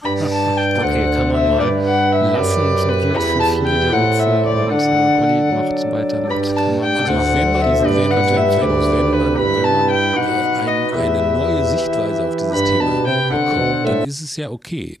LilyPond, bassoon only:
\new Staff \with { instrumentName = "Bassoon" } { \clef bass \time 6/8 \key g \major \tempo 4. = 77 g,4. d,4. | g,4. fis,4. | e,4. a,4. | d4. fis4. |
g,4 r8 d,4. | g,4. d,4. | \key e \minor g,4. b,4. | e,4. e4. |
\key g \major g,8 b,8 c8 d8 b,8 a,8 | }